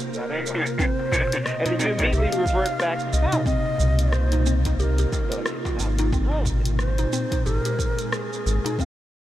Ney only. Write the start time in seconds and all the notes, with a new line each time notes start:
0.14 A#4
0.81 C5
1.47 D#5
2.14 E5
2.25 F5
3.13 D#5
3.46 D#5
4.12 C5
4.79 A#4
6.79 C5
7.46 A4
7.59 A#4
8.13 G#4
8.80 F5